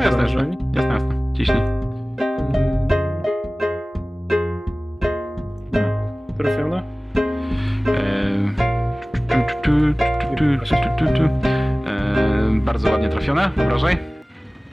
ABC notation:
X:1
M:4/4
L:1/16
Q:"Swing 16ths" 1/4=84
K:Ab
V:1 name="Ukulele"
[CGce]4 [CGce]4 [CGce]4 [CGce]2 [CGe]2 | [FAce]2 [FAe]2 [FAce]4 [FAce]4 [FAce]4 | [CAce]4 [CAce]4 [CAce]4 [CAce]4 | [FBdf]4 [FBdf]4 [FBdf]4 [FBdf]2 [CGe]2 |
[CGce]4 [CGce]4 [EGBe]4 [EGBe]4 |]
V:2 name="Upright bass" clef=bass
C,,2 z C,,4- C,, G,,,2 B,,,2 z C,, F,,, G,,, | F,,2 z F,,2 z F,,4 E,,2 E,,2 G,,,2 | A,,,2 z A,,,4- A,,, E,,2 A,,,4 A,,,2 | B,,,2 z B,,,2 z B,,,4 A,,,2 B,,,2 C,,2 |
C,,2 z C,,4- C,, E,,2 D,,2 C,,2 E,, z |]